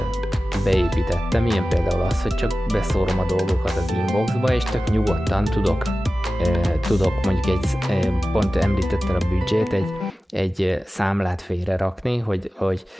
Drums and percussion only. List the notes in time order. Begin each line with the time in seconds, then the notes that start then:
0.14 closed hi-hat
0.23 cross-stick
0.33 kick, clap, closed hi-hat
0.53 clap, open hi-hat
0.73 kick, closed hi-hat
0.92 kick, closed hi-hat
1.12 closed hi-hat
1.32 kick, closed hi-hat
1.52 clap, closed hi-hat
1.71 kick, closed hi-hat
1.91 closed hi-hat
2.11 kick, closed hi-hat
2.31 closed hi-hat
2.51 closed hi-hat
2.70 closed hi-hat
2.90 kick, cross-stick, closed hi-hat
3.10 clap, closed hi-hat
3.29 closed hi-hat
3.39 cross-stick, closed hi-hat
3.49 kick, clap, closed hi-hat
3.69 clap, open hi-hat
3.89 closed hi-hat
4.08 closed hi-hat
4.28 closed hi-hat
4.48 kick, closed hi-hat
4.67 clap, closed hi-hat
4.87 kick, closed hi-hat
5.07 closed hi-hat
5.27 kick, closed hi-hat
5.46 closed hi-hat
5.66 closed hi-hat
5.86 closed hi-hat
6.05 kick, closed hi-hat
6.25 clap, closed hi-hat
6.45 closed hi-hat
6.55 cross-stick
6.65 kick, clap, closed hi-hat
6.85 clap, open hi-hat
7.04 kick, closed hi-hat
7.24 kick, closed hi-hat
7.44 closed hi-hat
7.63 kick, closed hi-hat
7.83 clap, closed hi-hat
8.03 kick, closed hi-hat
8.23 closed hi-hat
8.42 kick, closed hi-hat
8.62 closed hi-hat
8.82 closed hi-hat
9.01 closed hi-hat
9.21 kick, cross-stick, closed hi-hat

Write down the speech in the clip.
beépítettem, ilyen például az, hogy csak beszórom a dolgokat az inboxba, és tök nyugodtan tudok tudok mondjuk egy, pont említettel a büdzsét, egy, egy számlát félre rakni, hogy, hogy